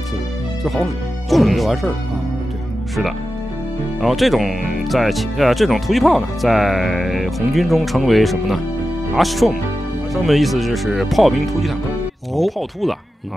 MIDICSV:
0, 0, Header, 1, 10, 480
1, 0, Start_track
1, 0, Tempo, 555556
1, 628, Time_signature, 4, 2, 24, 8
1, 10454, End_track
2, 0, Start_track
2, 0, Title_t, "Grand piano"
2, 0, Program_c, 0, 0
2, 0, Control_c, 0, 64, 127
2, 0, Note_on_c, 0, 88, 49
2, 834, Note_off_c, 0, 88, 0
2, 1117, Note_on_c, 0, 86, 35
2, 1604, Note_on_c, 0, 88, 27
2, 2518, Note_off_c, 0, 86, 0
2, 2521, Note_off_c, 0, 88, 0
2, 2558, Note_on_c, 0, 81, 31
2, 2559, Note_on_c, 0, 93, 40
2, 2566, Control_c, 0, 64, 0
2, 2703, Control_c, 0, 64, 127
2, 3959, Note_off_c, 0, 81, 0
2, 3959, Note_off_c, 0, 93, 0
2, 4232, Note_on_c, 0, 76, 34
2, 4239, Note_on_c, 0, 88, 47
2, 4485, Control_c, 0, 64, 0
2, 4612, Control_c, 0, 64, 127
2, 5438, Note_on_c, 0, 74, 30
2, 5439, Note_on_c, 0, 86, 33
2, 5636, Note_off_c, 0, 76, 0
2, 5639, Note_off_c, 0, 88, 0
2, 6406, Control_c, 0, 64, 0
2, 6556, Control_c, 0, 64, 127
2, 6839, Note_off_c, 0, 74, 0
2, 6839, Note_off_c, 0, 86, 0
2, 8318, Note_on_c, 0, 81, 38
2, 8321, Note_on_c, 0, 69, 32
2, 8325, Control_c, 0, 64, 0
2, 8460, Control_c, 0, 64, 127
2, 9719, Note_off_c, 0, 81, 0
2, 9720, Note_off_c, 0, 69, 0
2, 10243, Control_c, 0, 64, 0
2, 10403, Control_c, 0, 64, 127
2, 10454, End_track
3, 0, Start_track
3, 0, Title_t, "Violin section"
3, 0, Program_c, 1, 48
3, 2546, Note_on_c, 1, 81, 53
3, 2551, Note_on_c, 1, 74, 52
3, 4435, Note_off_c, 1, 74, 0
3, 4471, Note_on_c, 1, 76, 50
3, 6353, Note_off_c, 1, 81, 0
3, 6355, Note_off_c, 1, 76, 0
3, 6379, Note_on_c, 1, 74, 55
3, 6379, Note_on_c, 1, 79, 54
3, 10189, Note_off_c, 1, 74, 0
3, 10189, Note_off_c, 1, 79, 0
3, 10229, Note_on_c, 1, 78, 60
3, 10231, Note_on_c, 1, 74, 59
3, 10454, Note_off_c, 1, 74, 0
3, 10454, Note_off_c, 1, 78, 0
3, 10454, End_track
4, 0, Start_track
4, 0, Title_t, "Violin section"
4, 0, Program_c, 2, 48
4, 0, Note_on_c, 2, 74, 78
4, 387, Note_on_c, 2, 76, 60
4, 391, Note_off_c, 2, 74, 0
4, 623, Note_off_c, 2, 76, 0
4, 627, Note_on_c, 2, 78, 59
4, 2308, Note_off_c, 2, 78, 0
4, 10454, End_track
5, 0, Start_track
5, 0, Title_t, "French horn section"
5, 0, Program_c, 3, 60
5, 2559, Note_on_c, 3, 57, 59
5, 3000, Note_off_c, 3, 57, 0
5, 3030, Note_on_c, 3, 64, 62
5, 3500, Note_off_c, 3, 64, 0
5, 3510, Note_on_c, 3, 62, 55
5, 4469, Note_off_c, 3, 62, 0
5, 4478, Note_on_c, 3, 60, 65
5, 5428, Note_off_c, 3, 60, 0
5, 5439, Note_on_c, 3, 60, 67
5, 6374, Note_off_c, 3, 60, 0
5, 6386, Note_on_c, 3, 59, 65
5, 6867, Note_off_c, 3, 59, 0
5, 6872, Note_on_c, 3, 66, 72
5, 7350, Note_off_c, 3, 66, 0
5, 7362, Note_on_c, 3, 64, 62
5, 8311, Note_on_c, 3, 62, 74
5, 8315, Note_off_c, 3, 64, 0
5, 9124, Note_off_c, 3, 62, 0
5, 9271, Note_on_c, 3, 62, 72
5, 10211, Note_off_c, 3, 62, 0
5, 10224, Note_on_c, 3, 66, 77
5, 10454, Note_off_c, 3, 66, 0
5, 10454, End_track
6, 0, Start_track
6, 0, Title_t, "Viola section"
6, 0, Program_c, 4, 48
6, 146, Note_on_c, 4, 54, 52
6, 147, Note_on_c, 4, 62, 42
6, 215, Note_off_c, 4, 54, 0
6, 216, Note_off_c, 4, 62, 0
6, 632, Note_on_c, 4, 62, 55
6, 634, Note_on_c, 4, 71, 50
6, 853, Note_off_c, 4, 62, 0
6, 855, Note_off_c, 4, 71, 0
6, 869, Note_on_c, 4, 59, 35
6, 871, Note_on_c, 4, 66, 31
6, 938, Note_off_c, 4, 59, 0
6, 940, Note_off_c, 4, 66, 0
6, 1108, Note_on_c, 4, 54, 30
6, 1109, Note_on_c, 4, 62, 32
6, 1178, Note_off_c, 4, 54, 0
6, 1178, Note_off_c, 4, 62, 0
6, 1346, Note_on_c, 4, 66, 30
6, 1347, Note_on_c, 4, 59, 28
6, 1415, Note_off_c, 4, 66, 0
6, 1416, Note_off_c, 4, 59, 0
6, 1588, Note_on_c, 4, 71, 48
6, 1589, Note_on_c, 4, 62, 40
6, 1811, Note_off_c, 4, 71, 0
6, 1812, Note_off_c, 4, 62, 0
6, 1825, Note_on_c, 4, 66, 34
6, 1826, Note_on_c, 4, 59, 29
6, 1894, Note_off_c, 4, 66, 0
6, 1895, Note_off_c, 4, 59, 0
6, 2067, Note_on_c, 4, 54, 38
6, 2067, Note_on_c, 4, 62, 35
6, 2136, Note_off_c, 4, 54, 0
6, 2136, Note_off_c, 4, 62, 0
6, 2544, Note_on_c, 4, 57, 52
6, 2546, Note_on_c, 4, 66, 60
6, 2769, Note_off_c, 4, 57, 0
6, 2770, Note_off_c, 4, 66, 0
6, 3023, Note_on_c, 4, 66, 40
6, 3024, Note_on_c, 4, 57, 39
6, 3092, Note_off_c, 4, 66, 0
6, 3093, Note_off_c, 4, 57, 0
6, 3262, Note_on_c, 4, 57, 40
6, 3265, Note_on_c, 4, 66, 48
6, 3488, Note_off_c, 4, 57, 0
6, 3490, Note_off_c, 4, 66, 0
6, 3506, Note_on_c, 4, 57, 39
6, 3509, Note_on_c, 4, 66, 36
6, 3575, Note_off_c, 4, 57, 0
6, 3578, Note_off_c, 4, 66, 0
6, 3746, Note_on_c, 4, 66, 44
6, 3747, Note_on_c, 4, 57, 42
6, 3815, Note_off_c, 4, 66, 0
6, 3816, Note_off_c, 4, 57, 0
6, 3983, Note_on_c, 4, 57, 60
6, 3985, Note_on_c, 4, 66, 61
6, 4209, Note_off_c, 4, 57, 0
6, 4210, Note_off_c, 4, 66, 0
6, 4224, Note_on_c, 4, 66, 43
6, 4225, Note_on_c, 4, 57, 41
6, 4293, Note_off_c, 4, 66, 0
6, 4294, Note_off_c, 4, 57, 0
6, 4460, Note_on_c, 4, 57, 50
6, 4461, Note_on_c, 4, 67, 51
6, 4687, Note_off_c, 4, 57, 0
6, 4688, Note_off_c, 4, 67, 0
6, 4942, Note_on_c, 4, 57, 38
6, 4943, Note_on_c, 4, 67, 33
6, 5011, Note_off_c, 4, 57, 0
6, 5012, Note_off_c, 4, 67, 0
6, 5175, Note_on_c, 4, 67, 45
6, 5176, Note_on_c, 4, 57, 45
6, 5404, Note_off_c, 4, 67, 0
6, 5405, Note_off_c, 4, 57, 0
6, 5419, Note_on_c, 4, 67, 40
6, 5420, Note_on_c, 4, 57, 38
6, 5488, Note_off_c, 4, 67, 0
6, 5489, Note_off_c, 4, 57, 0
6, 5658, Note_on_c, 4, 57, 43
6, 5658, Note_on_c, 4, 67, 44
6, 5727, Note_off_c, 4, 57, 0
6, 5727, Note_off_c, 4, 67, 0
6, 5900, Note_on_c, 4, 57, 58
6, 5903, Note_on_c, 4, 67, 57
6, 6127, Note_off_c, 4, 57, 0
6, 6129, Note_off_c, 4, 67, 0
6, 6139, Note_on_c, 4, 67, 43
6, 6140, Note_on_c, 4, 57, 46
6, 6208, Note_off_c, 4, 67, 0
6, 6209, Note_off_c, 4, 57, 0
6, 6381, Note_on_c, 4, 67, 55
6, 6385, Note_on_c, 4, 59, 62
6, 6608, Note_off_c, 4, 67, 0
6, 6610, Note_off_c, 4, 59, 0
6, 6864, Note_on_c, 4, 59, 42
6, 6864, Note_on_c, 4, 67, 44
6, 6933, Note_off_c, 4, 59, 0
6, 6933, Note_off_c, 4, 67, 0
6, 7107, Note_on_c, 4, 59, 44
6, 7107, Note_on_c, 4, 67, 47
6, 7331, Note_off_c, 4, 59, 0
6, 7331, Note_off_c, 4, 67, 0
6, 7346, Note_on_c, 4, 59, 40
6, 7347, Note_on_c, 4, 67, 39
6, 7415, Note_off_c, 4, 59, 0
6, 7416, Note_off_c, 4, 67, 0
6, 7585, Note_on_c, 4, 59, 48
6, 7586, Note_on_c, 4, 67, 41
6, 7654, Note_off_c, 4, 59, 0
6, 7655, Note_off_c, 4, 67, 0
6, 7820, Note_on_c, 4, 59, 61
6, 7821, Note_on_c, 4, 67, 57
6, 8047, Note_off_c, 4, 59, 0
6, 8048, Note_off_c, 4, 67, 0
6, 8063, Note_on_c, 4, 59, 47
6, 8064, Note_on_c, 4, 67, 44
6, 8132, Note_off_c, 4, 59, 0
6, 8133, Note_off_c, 4, 67, 0
6, 8307, Note_on_c, 4, 59, 70
6, 8308, Note_on_c, 4, 67, 68
6, 8531, Note_off_c, 4, 59, 0
6, 8531, Note_off_c, 4, 67, 0
6, 8787, Note_on_c, 4, 59, 35
6, 8789, Note_on_c, 4, 67, 40
6, 8856, Note_off_c, 4, 59, 0
6, 8858, Note_off_c, 4, 67, 0
6, 9024, Note_on_c, 4, 67, 51
6, 9025, Note_on_c, 4, 59, 62
6, 9249, Note_off_c, 4, 67, 0
6, 9250, Note_off_c, 4, 59, 0
6, 9270, Note_on_c, 4, 59, 50
6, 9272, Note_on_c, 4, 67, 41
6, 9339, Note_off_c, 4, 59, 0
6, 9341, Note_off_c, 4, 67, 0
6, 9510, Note_on_c, 4, 59, 47
6, 9511, Note_on_c, 4, 67, 51
6, 9579, Note_off_c, 4, 59, 0
6, 9580, Note_off_c, 4, 67, 0
6, 9744, Note_on_c, 4, 59, 60
6, 9744, Note_on_c, 4, 67, 65
6, 9969, Note_off_c, 4, 59, 0
6, 9969, Note_off_c, 4, 67, 0
6, 9987, Note_on_c, 4, 59, 53
6, 9988, Note_on_c, 4, 67, 55
6, 10056, Note_off_c, 4, 59, 0
6, 10057, Note_off_c, 4, 67, 0
6, 10226, Note_on_c, 4, 69, 59
6, 10227, Note_on_c, 4, 57, 64
6, 10450, Note_off_c, 4, 69, 0
6, 10451, Note_off_c, 4, 57, 0
6, 10454, End_track
7, 0, Start_track
7, 0, Title_t, "Analog synth pad"
7, 0, Program_c, 5, 89
7, 0, Note_on_c, 5, 54, 61
7, 0, Note_on_c, 5, 59, 68
7, 0, Note_on_c, 5, 62, 65
7, 0, Note_on_c, 5, 71, 59
7, 2509, Note_off_c, 5, 59, 0
7, 2509, Note_off_c, 5, 71, 0
7, 2536, Note_off_c, 5, 54, 0
7, 2539, Note_off_c, 5, 62, 0
7, 2546, Note_on_c, 5, 54, 63
7, 2549, Note_on_c, 5, 57, 60
7, 2550, Note_on_c, 5, 62, 53
7, 2553, Note_on_c, 5, 74, 56
7, 4433, Note_off_c, 5, 54, 0
7, 4434, Note_off_c, 5, 62, 0
7, 4436, Note_off_c, 5, 74, 0
7, 4465, Note_on_c, 5, 55, 60
7, 4467, Note_on_c, 5, 76, 61
7, 4468, Note_on_c, 5, 52, 58
7, 6354, Note_off_c, 5, 57, 0
7, 6382, Note_on_c, 5, 74, 59
7, 6384, Note_on_c, 5, 59, 61
7, 6387, Note_off_c, 5, 76, 0
7, 8301, Note_off_c, 5, 55, 0
7, 8308, Note_off_c, 5, 52, 0
7, 8311, Note_on_c, 5, 55, 58
7, 8315, Note_on_c, 5, 67, 63
7, 10197, Note_off_c, 5, 67, 0
7, 10210, Note_off_c, 5, 74, 0
7, 10217, Note_on_c, 5, 54, 62
7, 10218, Note_on_c, 5, 57, 56
7, 10220, Note_on_c, 5, 74, 58
7, 10223, Note_on_c, 5, 69, 62
7, 10226, Note_off_c, 5, 59, 0
7, 10230, Note_off_c, 5, 55, 0
7, 10454, Note_off_c, 5, 54, 0
7, 10454, Note_off_c, 5, 57, 0
7, 10454, Note_off_c, 5, 69, 0
7, 10454, Note_off_c, 5, 74, 0
7, 10454, End_track
8, 0, Start_track
8, 0, Title_t, "Synth arpeggio sound"
8, 0, Program_c, 6, 84
8, 154, Note_on_c, 6, 66, 53
8, 296, Note_off_c, 6, 66, 0
8, 633, Note_on_c, 6, 59, 67
8, 776, Note_off_c, 6, 59, 0
8, 875, Note_on_c, 6, 71, 53
8, 1017, Note_off_c, 6, 71, 0
8, 1113, Note_on_c, 6, 71, 53
8, 1255, Note_off_c, 6, 71, 0
8, 1355, Note_on_c, 6, 66, 49
8, 1497, Note_off_c, 6, 66, 0
8, 1591, Note_on_c, 6, 59, 68
8, 1734, Note_off_c, 6, 59, 0
8, 1833, Note_on_c, 6, 62, 51
8, 1976, Note_off_c, 6, 62, 0
8, 2073, Note_on_c, 6, 66, 56
8, 2216, Note_off_c, 6, 66, 0
8, 2552, Note_on_c, 6, 50, 63
8, 2695, Note_off_c, 6, 50, 0
8, 3031, Note_on_c, 6, 54, 51
8, 3174, Note_off_c, 6, 54, 0
8, 3272, Note_on_c, 6, 50, 73
8, 3415, Note_off_c, 6, 50, 0
8, 3514, Note_on_c, 6, 62, 51
8, 3656, Note_off_c, 6, 62, 0
8, 3752, Note_on_c, 6, 62, 57
8, 3895, Note_off_c, 6, 62, 0
8, 3991, Note_on_c, 6, 50, 78
8, 4134, Note_off_c, 6, 50, 0
8, 4233, Note_on_c, 6, 54, 58
8, 4375, Note_off_c, 6, 54, 0
8, 4468, Note_on_c, 6, 57, 70
8, 4612, Note_off_c, 6, 57, 0
8, 4946, Note_on_c, 6, 60, 53
8, 5091, Note_off_c, 6, 60, 0
8, 5189, Note_on_c, 6, 57, 72
8, 5333, Note_off_c, 6, 57, 0
8, 5424, Note_on_c, 6, 67, 52
8, 5569, Note_off_c, 6, 67, 0
8, 5666, Note_on_c, 6, 67, 58
8, 5811, Note_off_c, 6, 67, 0
8, 5908, Note_on_c, 6, 57, 71
8, 6052, Note_off_c, 6, 57, 0
8, 6150, Note_on_c, 6, 60, 53
8, 6294, Note_off_c, 6, 60, 0
8, 6392, Note_on_c, 6, 52, 69
8, 6535, Note_off_c, 6, 52, 0
8, 6870, Note_on_c, 6, 55, 51
8, 7014, Note_off_c, 6, 55, 0
8, 7108, Note_on_c, 6, 52, 71
8, 7252, Note_off_c, 6, 52, 0
8, 7350, Note_on_c, 6, 62, 53
8, 7493, Note_off_c, 6, 62, 0
8, 7589, Note_on_c, 6, 62, 51
8, 7733, Note_off_c, 6, 62, 0
8, 7826, Note_on_c, 6, 52, 78
8, 7971, Note_off_c, 6, 52, 0
8, 8065, Note_on_c, 6, 55, 59
8, 8210, Note_off_c, 6, 55, 0
8, 8305, Note_on_c, 6, 55, 74
8, 8450, Note_off_c, 6, 55, 0
8, 8785, Note_on_c, 6, 59, 59
8, 8930, Note_off_c, 6, 59, 0
8, 9025, Note_on_c, 6, 55, 69
8, 9170, Note_off_c, 6, 55, 0
8, 9265, Note_on_c, 6, 67, 55
8, 9410, Note_off_c, 6, 67, 0
8, 9504, Note_on_c, 6, 67, 55
8, 9649, Note_off_c, 6, 67, 0
8, 9744, Note_on_c, 6, 55, 82
8, 9889, Note_off_c, 6, 55, 0
8, 9983, Note_on_c, 6, 59, 55
8, 10129, Note_off_c, 6, 59, 0
8, 10226, Note_on_c, 6, 50, 77
8, 10371, Note_off_c, 6, 50, 0
8, 10454, End_track
9, 0, Start_track
9, 0, Title_t, "Cello section"
9, 0, Program_c, 7, 48
9, 156, Note_on_c, 7, 47, 43
9, 225, Note_off_c, 7, 47, 0
9, 637, Note_on_c, 7, 47, 49
9, 706, Note_off_c, 7, 47, 0
9, 878, Note_on_c, 7, 47, 37
9, 947, Note_off_c, 7, 47, 0
9, 1117, Note_on_c, 7, 52, 52
9, 1336, Note_off_c, 7, 52, 0
9, 1356, Note_on_c, 7, 50, 42
9, 1592, Note_off_c, 7, 50, 0
9, 1593, Note_on_c, 7, 47, 45
9, 1826, Note_off_c, 7, 47, 0
9, 1836, Note_on_c, 7, 48, 42
9, 2067, Note_off_c, 7, 48, 0
9, 2075, Note_on_c, 7, 47, 45
9, 2310, Note_on_c, 7, 45, 40
9, 2312, Note_off_c, 7, 47, 0
9, 2549, Note_off_c, 7, 45, 0
9, 2551, Note_on_c, 7, 50, 55
9, 2620, Note_off_c, 7, 50, 0
9, 3031, Note_on_c, 7, 50, 36
9, 3101, Note_off_c, 7, 50, 0
9, 3266, Note_on_c, 7, 50, 55
9, 3335, Note_off_c, 7, 50, 0
9, 3507, Note_on_c, 7, 50, 39
9, 3576, Note_off_c, 7, 50, 0
9, 3745, Note_on_c, 7, 50, 41
9, 3814, Note_off_c, 7, 50, 0
9, 3985, Note_on_c, 7, 50, 54
9, 4054, Note_off_c, 7, 50, 0
9, 4229, Note_on_c, 7, 50, 43
9, 4298, Note_off_c, 7, 50, 0
9, 4465, Note_on_c, 7, 45, 58
9, 4534, Note_off_c, 7, 45, 0
9, 4947, Note_on_c, 7, 45, 39
9, 5016, Note_off_c, 7, 45, 0
9, 5189, Note_on_c, 7, 45, 59
9, 5258, Note_off_c, 7, 45, 0
9, 5426, Note_on_c, 7, 45, 40
9, 5495, Note_off_c, 7, 45, 0
9, 5667, Note_on_c, 7, 45, 46
9, 5737, Note_off_c, 7, 45, 0
9, 5912, Note_on_c, 7, 45, 57
9, 5981, Note_off_c, 7, 45, 0
9, 6150, Note_on_c, 7, 45, 41
9, 6219, Note_off_c, 7, 45, 0
9, 6390, Note_on_c, 7, 40, 54
9, 6460, Note_off_c, 7, 40, 0
9, 6869, Note_on_c, 7, 40, 37
9, 6938, Note_off_c, 7, 40, 0
9, 7106, Note_on_c, 7, 40, 61
9, 7175, Note_off_c, 7, 40, 0
9, 7348, Note_on_c, 7, 40, 41
9, 7417, Note_off_c, 7, 40, 0
9, 7586, Note_on_c, 7, 40, 45
9, 7655, Note_off_c, 7, 40, 0
9, 7826, Note_on_c, 7, 40, 63
9, 7895, Note_off_c, 7, 40, 0
9, 8064, Note_on_c, 7, 40, 47
9, 8133, Note_off_c, 7, 40, 0
9, 8306, Note_on_c, 7, 43, 62
9, 8375, Note_off_c, 7, 43, 0
9, 8789, Note_on_c, 7, 43, 42
9, 8858, Note_off_c, 7, 43, 0
9, 9027, Note_on_c, 7, 43, 58
9, 9096, Note_off_c, 7, 43, 0
9, 9268, Note_on_c, 7, 43, 46
9, 9337, Note_off_c, 7, 43, 0
9, 9509, Note_on_c, 7, 43, 44
9, 9578, Note_off_c, 7, 43, 0
9, 9745, Note_on_c, 7, 43, 70
9, 9814, Note_off_c, 7, 43, 0
9, 9988, Note_on_c, 7, 43, 51
9, 10058, Note_off_c, 7, 43, 0
9, 10226, Note_on_c, 7, 38, 67
9, 10295, Note_off_c, 7, 38, 0
9, 10454, End_track
10, 0, Start_track
10, 0, Title_t, "Sub bass"
10, 0, Program_c, 8, 38
10, 0, Note_on_c, 8, 35, 67
10, 2545, Note_off_c, 8, 35, 0
10, 2550, Note_on_c, 8, 26, 60
10, 4470, Note_on_c, 8, 33, 63
10, 4483, Note_off_c, 8, 26, 0
10, 6382, Note_on_c, 8, 28, 61
10, 6395, Note_off_c, 8, 33, 0
10, 8306, Note_on_c, 8, 31, 61
10, 8319, Note_off_c, 8, 28, 0
10, 10230, Note_on_c, 8, 26, 70
10, 10243, Note_off_c, 8, 31, 0
10, 10454, Note_off_c, 8, 26, 0
10, 10454, End_track
0, 0, End_of_file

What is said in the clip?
是的，嗯，就好使，就是好使就完事儿了。啊，对，是的。然后这种在其呃这种突击炮呢，在红军中称为什么呢？阿什 m 嗯。阿什 m 的意思就是炮兵突击坦克，哦，炮突子啊，嗯。